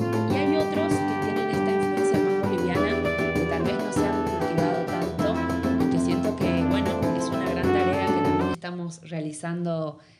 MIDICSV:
0, 0, Header, 1, 6, 480
1, 0, Start_track
1, 0, Tempo, 612245
1, 227, Time_signature, 4, 2, 24, 8
1, 6700, End_track
2, 0, Start_track
2, 0, Title_t, "Cavaquinho"
2, 0, Program_c, 0, 24
2, 2149, Note_on_c, 0, 62, 60
2, 2155, Note_on_c, 0, 67, 64
2, 2158, Note_on_c, 0, 71, 71
2, 2159, Note_on_c, 0, 76, 68
2, 2256, Note_off_c, 0, 62, 0
2, 2260, Note_off_c, 0, 67, 0
2, 2263, Note_off_c, 0, 71, 0
2, 2264, Note_off_c, 0, 76, 0
2, 2265, Note_on_c, 0, 62, 72
2, 2269, Note_on_c, 0, 67, 68
2, 2272, Note_on_c, 0, 71, 78
2, 2273, Note_on_c, 0, 76, 78
2, 2337, Note_off_c, 0, 62, 0
2, 2339, Note_off_c, 0, 67, 0
2, 2341, Note_off_c, 0, 71, 0
2, 2341, Note_off_c, 0, 76, 0
2, 2376, Note_on_c, 0, 62, 43
2, 2381, Note_on_c, 0, 67, 49
2, 2385, Note_on_c, 0, 71, 44
2, 2391, Note_on_c, 0, 76, 50
2, 2481, Note_off_c, 0, 62, 0
2, 2483, Note_off_c, 0, 67, 0
2, 2487, Note_off_c, 0, 71, 0
2, 2487, Note_off_c, 0, 76, 0
2, 2490, Note_on_c, 0, 62, 61
2, 2492, Note_on_c, 0, 67, 64
2, 2496, Note_on_c, 0, 71, 66
2, 2496, Note_on_c, 0, 76, 72
2, 2570, Note_off_c, 0, 62, 0
2, 2571, Note_off_c, 0, 67, 0
2, 2573, Note_off_c, 0, 71, 0
2, 2573, Note_off_c, 0, 76, 0
2, 2746, Note_on_c, 0, 76, 44
2, 2749, Note_on_c, 0, 71, 39
2, 2755, Note_on_c, 0, 67, 35
2, 2849, Note_off_c, 0, 67, 0
2, 2855, Note_off_c, 0, 71, 0
2, 2855, Note_on_c, 0, 62, 69
2, 2857, Note_off_c, 0, 76, 0
2, 2859, Note_on_c, 0, 67, 67
2, 2865, Note_on_c, 0, 71, 67
2, 2866, Note_on_c, 0, 76, 64
2, 2959, Note_off_c, 0, 76, 0
2, 2967, Note_off_c, 0, 71, 0
2, 2969, Note_on_c, 0, 76, 43
2, 2971, Note_off_c, 0, 67, 0
2, 2972, Note_off_c, 0, 62, 0
2, 2976, Note_on_c, 0, 71, 38
2, 2981, Note_on_c, 0, 67, 36
2, 3089, Note_off_c, 0, 76, 0
2, 3092, Note_off_c, 0, 71, 0
2, 3095, Note_off_c, 0, 67, 0
2, 3103, Note_on_c, 0, 62, 68
2, 3106, Note_on_c, 0, 67, 69
2, 3109, Note_on_c, 0, 71, 72
2, 3112, Note_on_c, 0, 76, 71
2, 3323, Note_off_c, 0, 62, 0
2, 3328, Note_off_c, 0, 67, 0
2, 3330, Note_off_c, 0, 71, 0
2, 3332, Note_on_c, 0, 62, 46
2, 3338, Note_off_c, 0, 76, 0
2, 3338, Note_on_c, 0, 67, 46
2, 3339, Note_on_c, 0, 71, 48
2, 3348, Note_on_c, 0, 76, 55
2, 3690, Note_off_c, 0, 62, 0
2, 3693, Note_off_c, 0, 67, 0
2, 3694, Note_off_c, 0, 71, 0
2, 3696, Note_off_c, 0, 76, 0
2, 3705, Note_on_c, 0, 76, 47
2, 3712, Note_on_c, 0, 71, 35
2, 3715, Note_on_c, 0, 67, 34
2, 3812, Note_off_c, 0, 67, 0
2, 3815, Note_off_c, 0, 71, 0
2, 3817, Note_off_c, 0, 76, 0
2, 3818, Note_on_c, 0, 62, 71
2, 3821, Note_on_c, 0, 67, 66
2, 3824, Note_on_c, 0, 71, 72
2, 3826, Note_on_c, 0, 76, 73
2, 3919, Note_off_c, 0, 76, 0
2, 3926, Note_off_c, 0, 71, 0
2, 3928, Note_on_c, 0, 76, 46
2, 3930, Note_off_c, 0, 67, 0
2, 3933, Note_off_c, 0, 62, 0
2, 3935, Note_on_c, 0, 71, 43
2, 3940, Note_on_c, 0, 67, 37
2, 4048, Note_off_c, 0, 76, 0
2, 4052, Note_off_c, 0, 71, 0
2, 4054, Note_off_c, 0, 67, 0
2, 4064, Note_on_c, 0, 65, 64
2, 4067, Note_on_c, 0, 69, 62
2, 4067, Note_on_c, 0, 72, 68
2, 4074, Note_on_c, 0, 76, 72
2, 4176, Note_off_c, 0, 65, 0
2, 4178, Note_off_c, 0, 69, 0
2, 4178, Note_off_c, 0, 72, 0
2, 4181, Note_off_c, 0, 76, 0
2, 4190, Note_on_c, 0, 65, 68
2, 4190, Note_on_c, 0, 69, 75
2, 4197, Note_on_c, 0, 72, 76
2, 4199, Note_on_c, 0, 76, 84
2, 4259, Note_off_c, 0, 65, 0
2, 4260, Note_off_c, 0, 69, 0
2, 4263, Note_off_c, 0, 72, 0
2, 4264, Note_off_c, 0, 76, 0
2, 4291, Note_on_c, 0, 65, 43
2, 4298, Note_on_c, 0, 69, 43
2, 4303, Note_on_c, 0, 72, 49
2, 4305, Note_on_c, 0, 76, 50
2, 4406, Note_off_c, 0, 65, 0
2, 4408, Note_off_c, 0, 69, 0
2, 4409, Note_off_c, 0, 72, 0
2, 4409, Note_off_c, 0, 76, 0
2, 4415, Note_on_c, 0, 65, 67
2, 4417, Note_on_c, 0, 69, 63
2, 4419, Note_on_c, 0, 72, 73
2, 4419, Note_on_c, 0, 76, 75
2, 4492, Note_off_c, 0, 65, 0
2, 4493, Note_off_c, 0, 69, 0
2, 4494, Note_off_c, 0, 72, 0
2, 4494, Note_off_c, 0, 76, 0
2, 4671, Note_on_c, 0, 76, 43
2, 4676, Note_on_c, 0, 72, 40
2, 4682, Note_on_c, 0, 69, 33
2, 4777, Note_off_c, 0, 69, 0
2, 4777, Note_on_c, 0, 65, 62
2, 4778, Note_off_c, 0, 72, 0
2, 4779, Note_off_c, 0, 76, 0
2, 4787, Note_on_c, 0, 69, 72
2, 4788, Note_on_c, 0, 72, 67
2, 4792, Note_on_c, 0, 76, 66
2, 4889, Note_off_c, 0, 76, 0
2, 4893, Note_off_c, 0, 65, 0
2, 4897, Note_off_c, 0, 69, 0
2, 4898, Note_off_c, 0, 72, 0
2, 4899, Note_on_c, 0, 76, 47
2, 4907, Note_on_c, 0, 72, 39
2, 4910, Note_on_c, 0, 69, 37
2, 5013, Note_off_c, 0, 76, 0
2, 5018, Note_off_c, 0, 72, 0
2, 5019, Note_off_c, 0, 69, 0
2, 5028, Note_on_c, 0, 65, 73
2, 5033, Note_on_c, 0, 69, 71
2, 5035, Note_on_c, 0, 72, 74
2, 5038, Note_on_c, 0, 76, 78
2, 5255, Note_off_c, 0, 65, 0
2, 5258, Note_off_c, 0, 69, 0
2, 5259, Note_off_c, 0, 72, 0
2, 5263, Note_off_c, 0, 76, 0
2, 5264, Note_on_c, 0, 65, 43
2, 5267, Note_on_c, 0, 69, 49
2, 5269, Note_on_c, 0, 72, 51
2, 5275, Note_on_c, 0, 76, 52
2, 5616, Note_off_c, 0, 65, 0
2, 5618, Note_off_c, 0, 69, 0
2, 5618, Note_off_c, 0, 72, 0
2, 5621, Note_off_c, 0, 76, 0
2, 5638, Note_on_c, 0, 76, 47
2, 5641, Note_on_c, 0, 72, 43
2, 5648, Note_on_c, 0, 69, 38
2, 5737, Note_off_c, 0, 69, 0
2, 5740, Note_off_c, 0, 72, 0
2, 5741, Note_on_c, 0, 65, 66
2, 5743, Note_off_c, 0, 76, 0
2, 5746, Note_on_c, 0, 69, 67
2, 5749, Note_on_c, 0, 72, 71
2, 5753, Note_on_c, 0, 76, 72
2, 5840, Note_off_c, 0, 76, 0
2, 5847, Note_off_c, 0, 72, 0
2, 5850, Note_on_c, 0, 76, 50
2, 5853, Note_off_c, 0, 69, 0
2, 5854, Note_off_c, 0, 65, 0
2, 5856, Note_on_c, 0, 72, 43
2, 5863, Note_on_c, 0, 69, 36
2, 5969, Note_off_c, 0, 76, 0
2, 5972, Note_off_c, 0, 72, 0
2, 5975, Note_off_c, 0, 69, 0
2, 5983, Note_on_c, 0, 62, 59
2, 5985, Note_on_c, 0, 69, 70
2, 5989, Note_on_c, 0, 74, 70
2, 5994, Note_on_c, 0, 78, 71
2, 6095, Note_off_c, 0, 62, 0
2, 6097, Note_off_c, 0, 69, 0
2, 6098, Note_off_c, 0, 74, 0
2, 6101, Note_off_c, 0, 78, 0
2, 6109, Note_on_c, 0, 62, 75
2, 6112, Note_on_c, 0, 74, 74
2, 6113, Note_on_c, 0, 69, 74
2, 6115, Note_on_c, 0, 78, 80
2, 6178, Note_off_c, 0, 62, 0
2, 6180, Note_off_c, 0, 74, 0
2, 6181, Note_off_c, 0, 69, 0
2, 6181, Note_off_c, 0, 78, 0
2, 6211, Note_on_c, 0, 62, 45
2, 6216, Note_on_c, 0, 69, 43
2, 6218, Note_on_c, 0, 74, 46
2, 6220, Note_on_c, 0, 78, 49
2, 6308, Note_off_c, 0, 62, 0
2, 6316, Note_off_c, 0, 69, 0
2, 6317, Note_off_c, 0, 74, 0
2, 6318, Note_on_c, 0, 62, 68
2, 6320, Note_off_c, 0, 78, 0
2, 6326, Note_on_c, 0, 69, 71
2, 6327, Note_on_c, 0, 74, 74
2, 6329, Note_on_c, 0, 78, 72
2, 6403, Note_off_c, 0, 62, 0
2, 6407, Note_off_c, 0, 69, 0
2, 6407, Note_off_c, 0, 74, 0
2, 6409, Note_off_c, 0, 78, 0
2, 6577, Note_on_c, 0, 78, 45
2, 6581, Note_on_c, 0, 74, 42
2, 6588, Note_on_c, 0, 69, 38
2, 6678, Note_off_c, 0, 69, 0
2, 6683, Note_off_c, 0, 74, 0
2, 6685, Note_off_c, 0, 78, 0
2, 6700, End_track
3, 0, Start_track
3, 0, Title_t, "Trumpet"
3, 0, Program_c, 1, 56
3, 0, Note_on_c, 1, 65, 73
3, 248, Note_on_c, 1, 67, 83
3, 260, Note_off_c, 1, 65, 0
3, 593, Note_off_c, 1, 67, 0
3, 597, Note_on_c, 1, 67, 87
3, 1918, Note_on_c, 1, 71, 86
3, 1930, Note_off_c, 1, 67, 0
3, 2153, Note_off_c, 1, 71, 0
3, 2161, Note_on_c, 1, 74, 94
3, 2378, Note_off_c, 1, 74, 0
3, 2389, Note_on_c, 1, 74, 104
3, 2826, Note_on_c, 1, 72, 63
3, 2838, Note_off_c, 1, 74, 0
3, 2866, Note_on_c, 1, 71, 78
3, 2878, Note_off_c, 1, 72, 0
3, 3112, Note_on_c, 1, 69, 84
3, 3124, Note_off_c, 1, 71, 0
3, 3449, Note_on_c, 1, 67, 89
3, 3461, Note_off_c, 1, 69, 0
3, 3819, Note_off_c, 1, 67, 0
3, 3825, Note_on_c, 1, 67, 73
3, 3934, Note_off_c, 1, 67, 0
3, 4077, Note_on_c, 1, 64, 83
3, 4184, Note_off_c, 1, 64, 0
3, 4196, Note_on_c, 1, 64, 76
3, 4544, Note_on_c, 1, 67, 73
3, 4556, Note_off_c, 1, 64, 0
3, 4666, Note_off_c, 1, 67, 0
3, 5039, Note_on_c, 1, 64, 85
3, 5145, Note_off_c, 1, 64, 0
3, 5170, Note_on_c, 1, 62, 80
3, 5513, Note_on_c, 1, 64, 79
3, 5525, Note_off_c, 1, 62, 0
3, 5870, Note_off_c, 1, 64, 0
3, 5993, Note_on_c, 1, 66, 98
3, 6217, Note_on_c, 1, 69, 99
3, 6229, Note_off_c, 1, 66, 0
3, 6593, Note_on_c, 1, 72, 100
3, 6605, Note_off_c, 1, 69, 0
3, 6700, Note_off_c, 1, 72, 0
3, 6700, End_track
4, 0, Start_track
4, 0, Title_t, "Nylon-string guitar"
4, 0, Program_c, 2, 24
4, 0, Note_on_c, 2, 45, 53
4, 0, Note_on_c, 2, 57, 53
4, 0, Note_on_c, 2, 60, 49
4, 3, Note_on_c, 2, 65, 53
4, 131, Note_off_c, 2, 57, 0
4, 134, Note_off_c, 2, 60, 0
4, 135, Note_off_c, 2, 65, 0
4, 208, Note_off_c, 2, 45, 0
4, 231, Note_on_c, 2, 55, 53
4, 234, Note_on_c, 2, 59, 53
4, 238, Note_on_c, 2, 67, 60
4, 239, Note_on_c, 2, 62, 52
4, 456, Note_off_c, 2, 59, 0
4, 458, Note_off_c, 2, 62, 0
4, 458, Note_off_c, 2, 67, 0
4, 584, Note_on_c, 2, 59, 59
4, 587, Note_on_c, 2, 62, 58
4, 592, Note_on_c, 2, 67, 65
4, 685, Note_off_c, 2, 55, 0
4, 712, Note_on_c, 2, 50, 55
4, 908, Note_off_c, 2, 59, 0
4, 910, Note_off_c, 2, 62, 0
4, 910, Note_off_c, 2, 67, 0
4, 951, Note_on_c, 2, 59, 48
4, 953, Note_on_c, 2, 62, 55
4, 957, Note_on_c, 2, 67, 59
4, 1090, Note_off_c, 2, 62, 0
4, 1091, Note_off_c, 2, 59, 0
4, 1094, Note_off_c, 2, 67, 0
4, 1166, Note_off_c, 2, 50, 0
4, 1183, Note_on_c, 2, 55, 53
4, 1186, Note_on_c, 2, 59, 53
4, 1191, Note_on_c, 2, 62, 55
4, 1197, Note_on_c, 2, 67, 55
4, 1507, Note_off_c, 2, 59, 0
4, 1511, Note_off_c, 2, 62, 0
4, 1513, Note_off_c, 2, 67, 0
4, 1537, Note_on_c, 2, 59, 49
4, 1540, Note_on_c, 2, 62, 49
4, 1544, Note_on_c, 2, 67, 60
4, 1642, Note_off_c, 2, 55, 0
4, 1673, Note_on_c, 2, 50, 49
4, 1864, Note_off_c, 2, 59, 0
4, 1866, Note_off_c, 2, 62, 0
4, 1867, Note_off_c, 2, 67, 0
4, 1898, Note_on_c, 2, 59, 47
4, 1901, Note_on_c, 2, 62, 46
4, 1906, Note_on_c, 2, 67, 53
4, 2044, Note_off_c, 2, 59, 0
4, 2046, Note_off_c, 2, 62, 0
4, 2048, Note_off_c, 2, 67, 0
4, 2126, Note_off_c, 2, 50, 0
4, 2141, Note_on_c, 2, 52, 51
4, 2147, Note_on_c, 2, 59, 56
4, 2149, Note_on_c, 2, 62, 53
4, 2153, Note_on_c, 2, 67, 57
4, 2371, Note_off_c, 2, 59, 0
4, 2374, Note_off_c, 2, 62, 0
4, 2376, Note_off_c, 2, 67, 0
4, 2490, Note_on_c, 2, 59, 62
4, 2492, Note_on_c, 2, 62, 56
4, 2496, Note_on_c, 2, 67, 65
4, 2601, Note_off_c, 2, 52, 0
4, 2616, Note_on_c, 2, 47, 56
4, 2820, Note_off_c, 2, 59, 0
4, 2822, Note_off_c, 2, 62, 0
4, 2823, Note_off_c, 2, 67, 0
4, 2847, Note_on_c, 2, 59, 51
4, 2851, Note_on_c, 2, 62, 47
4, 2857, Note_on_c, 2, 67, 51
4, 3059, Note_off_c, 2, 59, 0
4, 3061, Note_off_c, 2, 62, 0
4, 3064, Note_off_c, 2, 67, 0
4, 3078, Note_off_c, 2, 47, 0
4, 3096, Note_on_c, 2, 52, 50
4, 3100, Note_on_c, 2, 59, 55
4, 3101, Note_on_c, 2, 62, 53
4, 3105, Note_on_c, 2, 67, 55
4, 3328, Note_off_c, 2, 62, 0
4, 3329, Note_off_c, 2, 59, 0
4, 3331, Note_off_c, 2, 67, 0
4, 3454, Note_on_c, 2, 59, 52
4, 3458, Note_on_c, 2, 62, 52
4, 3463, Note_on_c, 2, 67, 50
4, 3558, Note_off_c, 2, 52, 0
4, 3590, Note_on_c, 2, 47, 50
4, 3783, Note_off_c, 2, 59, 0
4, 3784, Note_off_c, 2, 62, 0
4, 3787, Note_off_c, 2, 67, 0
4, 3813, Note_on_c, 2, 59, 54
4, 3818, Note_on_c, 2, 62, 45
4, 3822, Note_on_c, 2, 67, 53
4, 3962, Note_off_c, 2, 59, 0
4, 3964, Note_off_c, 2, 62, 0
4, 3966, Note_off_c, 2, 67, 0
4, 4045, Note_off_c, 2, 47, 0
4, 4058, Note_on_c, 2, 41, 51
4, 4059, Note_on_c, 2, 52, 49
4, 4061, Note_on_c, 2, 57, 54
4, 4066, Note_on_c, 2, 60, 58
4, 4288, Note_off_c, 2, 52, 0
4, 4290, Note_off_c, 2, 57, 0
4, 4292, Note_off_c, 2, 60, 0
4, 4409, Note_on_c, 2, 52, 55
4, 4413, Note_on_c, 2, 57, 60
4, 4418, Note_on_c, 2, 60, 64
4, 4519, Note_off_c, 2, 41, 0
4, 4542, Note_on_c, 2, 48, 55
4, 4740, Note_off_c, 2, 52, 0
4, 4741, Note_off_c, 2, 57, 0
4, 4744, Note_off_c, 2, 60, 0
4, 4783, Note_on_c, 2, 52, 52
4, 4785, Note_on_c, 2, 57, 52
4, 4788, Note_on_c, 2, 60, 52
4, 4926, Note_off_c, 2, 57, 0
4, 4927, Note_off_c, 2, 52, 0
4, 4929, Note_off_c, 2, 60, 0
4, 5001, Note_off_c, 2, 48, 0
4, 5025, Note_on_c, 2, 52, 56
4, 5030, Note_on_c, 2, 41, 55
4, 5033, Note_on_c, 2, 57, 52
4, 5035, Note_on_c, 2, 60, 59
4, 5348, Note_off_c, 2, 52, 0
4, 5352, Note_off_c, 2, 57, 0
4, 5352, Note_off_c, 2, 60, 0
4, 5366, Note_on_c, 2, 52, 51
4, 5370, Note_on_c, 2, 57, 53
4, 5373, Note_on_c, 2, 60, 58
4, 5485, Note_off_c, 2, 41, 0
4, 5499, Note_on_c, 2, 48, 52
4, 5698, Note_off_c, 2, 52, 0
4, 5701, Note_off_c, 2, 57, 0
4, 5701, Note_off_c, 2, 60, 0
4, 5725, Note_on_c, 2, 52, 54
4, 5727, Note_on_c, 2, 57, 46
4, 5733, Note_on_c, 2, 60, 59
4, 5938, Note_off_c, 2, 52, 0
4, 5939, Note_off_c, 2, 57, 0
4, 5940, Note_off_c, 2, 60, 0
4, 5959, Note_off_c, 2, 48, 0
4, 5977, Note_on_c, 2, 42, 55
4, 5978, Note_on_c, 2, 54, 55
4, 5982, Note_on_c, 2, 57, 59
4, 5986, Note_on_c, 2, 62, 62
4, 6207, Note_off_c, 2, 54, 0
4, 6210, Note_off_c, 2, 57, 0
4, 6211, Note_off_c, 2, 62, 0
4, 6325, Note_on_c, 2, 54, 60
4, 6327, Note_on_c, 2, 57, 61
4, 6332, Note_on_c, 2, 62, 66
4, 6438, Note_off_c, 2, 42, 0
4, 6454, Note_on_c, 2, 42, 54
4, 6657, Note_off_c, 2, 54, 0
4, 6657, Note_off_c, 2, 57, 0
4, 6661, Note_off_c, 2, 62, 0
4, 6700, Note_off_c, 2, 42, 0
4, 6700, End_track
5, 0, Start_track
5, 0, Title_t, "Baritone saxophone"
5, 0, Program_c, 3, 67
5, 99, Note_on_c, 3, 45, 73
5, 205, Note_off_c, 3, 45, 0
5, 235, Note_on_c, 3, 43, 86
5, 538, Note_off_c, 3, 43, 0
5, 581, Note_on_c, 3, 43, 76
5, 686, Note_off_c, 3, 43, 0
5, 714, Note_on_c, 3, 43, 88
5, 1119, Note_off_c, 3, 43, 0
5, 1197, Note_on_c, 3, 43, 80
5, 1499, Note_off_c, 3, 43, 0
5, 1540, Note_on_c, 3, 55, 75
5, 1645, Note_off_c, 3, 55, 0
5, 1676, Note_on_c, 3, 55, 88
5, 1876, Note_off_c, 3, 55, 0
5, 1903, Note_on_c, 3, 43, 71
5, 2008, Note_off_c, 3, 43, 0
5, 2012, Note_on_c, 3, 41, 69
5, 2127, Note_off_c, 3, 41, 0
5, 2149, Note_on_c, 3, 40, 89
5, 2455, Note_off_c, 3, 40, 0
5, 2496, Note_on_c, 3, 40, 78
5, 2603, Note_off_c, 3, 40, 0
5, 2628, Note_on_c, 3, 40, 88
5, 2856, Note_off_c, 3, 40, 0
5, 3103, Note_on_c, 3, 40, 81
5, 3411, Note_off_c, 3, 40, 0
5, 3449, Note_on_c, 3, 52, 77
5, 3559, Note_off_c, 3, 52, 0
5, 3582, Note_on_c, 3, 52, 93
5, 3789, Note_off_c, 3, 52, 0
5, 3932, Note_on_c, 3, 40, 75
5, 4041, Note_off_c, 3, 40, 0
5, 4062, Note_on_c, 3, 41, 89
5, 4370, Note_off_c, 3, 41, 0
5, 4407, Note_on_c, 3, 41, 77
5, 4518, Note_off_c, 3, 41, 0
5, 4538, Note_on_c, 3, 41, 87
5, 4950, Note_off_c, 3, 41, 0
5, 5016, Note_on_c, 3, 41, 89
5, 5327, Note_off_c, 3, 41, 0
5, 5366, Note_on_c, 3, 53, 76
5, 5477, Note_off_c, 3, 53, 0
5, 5499, Note_on_c, 3, 53, 96
5, 5707, Note_off_c, 3, 53, 0
5, 5850, Note_on_c, 3, 40, 72
5, 5959, Note_off_c, 3, 40, 0
5, 5983, Note_on_c, 3, 42, 91
5, 6291, Note_off_c, 3, 42, 0
5, 6327, Note_on_c, 3, 42, 83
5, 6437, Note_off_c, 3, 42, 0
5, 6457, Note_on_c, 3, 42, 89
5, 6689, Note_off_c, 3, 42, 0
5, 6700, End_track
6, 0, Start_track
6, 0, Title_t, "Pandeiro"
6, 99, Note_on_c, 9, 54, 62
6, 177, Note_off_c, 9, 54, 0
6, 235, Note_on_c, 9, 54, 70
6, 313, Note_off_c, 9, 54, 0
6, 362, Note_on_c, 9, 54, 28
6, 440, Note_off_c, 9, 54, 0
6, 470, Note_on_c, 9, 54, 54
6, 548, Note_off_c, 9, 54, 0
6, 582, Note_on_c, 9, 54, 56
6, 660, Note_off_c, 9, 54, 0
6, 714, Note_on_c, 9, 54, 74
6, 793, Note_off_c, 9, 54, 0
6, 849, Note_on_c, 9, 54, 33
6, 927, Note_off_c, 9, 54, 0
6, 956, Note_on_c, 9, 54, 54
6, 1034, Note_off_c, 9, 54, 0
6, 1067, Note_on_c, 9, 54, 65
6, 1145, Note_off_c, 9, 54, 0
6, 1202, Note_on_c, 9, 54, 70
6, 1280, Note_off_c, 9, 54, 0
6, 1323, Note_on_c, 9, 54, 30
6, 1401, Note_off_c, 9, 54, 0
6, 1432, Note_on_c, 9, 54, 50
6, 1510, Note_off_c, 9, 54, 0
6, 1545, Note_on_c, 9, 54, 65
6, 1624, Note_off_c, 9, 54, 0
6, 1677, Note_on_c, 9, 54, 75
6, 1755, Note_off_c, 9, 54, 0
6, 1799, Note_on_c, 9, 54, 31
6, 1878, Note_off_c, 9, 54, 0
6, 1907, Note_on_c, 9, 54, 53
6, 1986, Note_off_c, 9, 54, 0
6, 2022, Note_on_c, 9, 54, 58
6, 2100, Note_off_c, 9, 54, 0
6, 2155, Note_on_c, 9, 54, 68
6, 2234, Note_off_c, 9, 54, 0
6, 2286, Note_on_c, 9, 54, 29
6, 2364, Note_off_c, 9, 54, 0
6, 2389, Note_on_c, 9, 54, 59
6, 2467, Note_off_c, 9, 54, 0
6, 2498, Note_on_c, 9, 54, 61
6, 2576, Note_off_c, 9, 54, 0
6, 2630, Note_on_c, 9, 54, 71
6, 2708, Note_off_c, 9, 54, 0
6, 2759, Note_on_c, 9, 54, 33
6, 2837, Note_off_c, 9, 54, 0
6, 2866, Note_on_c, 9, 54, 55
6, 2944, Note_off_c, 9, 54, 0
6, 2974, Note_on_c, 9, 54, 61
6, 3052, Note_off_c, 9, 54, 0
6, 3106, Note_on_c, 9, 54, 72
6, 3184, Note_off_c, 9, 54, 0
6, 3234, Note_on_c, 9, 54, 30
6, 3313, Note_off_c, 9, 54, 0
6, 3344, Note_on_c, 9, 54, 52
6, 3423, Note_off_c, 9, 54, 0
6, 3460, Note_on_c, 9, 54, 62
6, 3538, Note_off_c, 9, 54, 0
6, 3590, Note_on_c, 9, 54, 76
6, 3668, Note_off_c, 9, 54, 0
6, 3718, Note_on_c, 9, 54, 30
6, 3796, Note_off_c, 9, 54, 0
6, 3826, Note_on_c, 9, 54, 51
6, 3905, Note_off_c, 9, 54, 0
6, 3932, Note_on_c, 9, 54, 66
6, 4010, Note_off_c, 9, 54, 0
6, 4067, Note_on_c, 9, 54, 67
6, 4146, Note_off_c, 9, 54, 0
6, 4199, Note_on_c, 9, 54, 29
6, 4277, Note_off_c, 9, 54, 0
6, 4308, Note_on_c, 9, 54, 57
6, 4386, Note_off_c, 9, 54, 0
6, 4416, Note_on_c, 9, 54, 60
6, 4494, Note_off_c, 9, 54, 0
6, 4548, Note_on_c, 9, 54, 75
6, 4627, Note_off_c, 9, 54, 0
6, 4682, Note_on_c, 9, 54, 34
6, 4761, Note_off_c, 9, 54, 0
6, 4787, Note_on_c, 9, 54, 52
6, 4865, Note_off_c, 9, 54, 0
6, 4895, Note_on_c, 9, 54, 64
6, 4973, Note_off_c, 9, 54, 0
6, 5024, Note_on_c, 9, 54, 77
6, 5103, Note_off_c, 9, 54, 0
6, 5151, Note_on_c, 9, 54, 29
6, 5230, Note_off_c, 9, 54, 0
6, 5259, Note_on_c, 9, 54, 52
6, 5338, Note_off_c, 9, 54, 0
6, 5374, Note_on_c, 9, 54, 64
6, 5453, Note_off_c, 9, 54, 0
6, 5507, Note_on_c, 9, 54, 74
6, 5585, Note_off_c, 9, 54, 0
6, 5634, Note_on_c, 9, 54, 31
6, 5712, Note_off_c, 9, 54, 0
6, 5740, Note_on_c, 9, 54, 51
6, 5818, Note_off_c, 9, 54, 0
6, 5850, Note_on_c, 9, 54, 62
6, 5929, Note_off_c, 9, 54, 0
6, 5984, Note_on_c, 9, 54, 70
6, 6063, Note_off_c, 9, 54, 0
6, 6110, Note_on_c, 9, 54, 32
6, 6188, Note_off_c, 9, 54, 0
6, 6217, Note_on_c, 9, 54, 54
6, 6295, Note_off_c, 9, 54, 0
6, 6328, Note_on_c, 9, 54, 61
6, 6406, Note_off_c, 9, 54, 0
6, 6466, Note_on_c, 9, 54, 67
6, 6544, Note_off_c, 9, 54, 0
6, 6591, Note_on_c, 9, 54, 34
6, 6669, Note_off_c, 9, 54, 0
6, 6700, End_track
0, 0, End_of_file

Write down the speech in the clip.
Y hay otros que tienen esta influencia más boliviana que tal vez no se han cultivado tanto y que siento que, bueno, es una gran tarea que también estamos realizando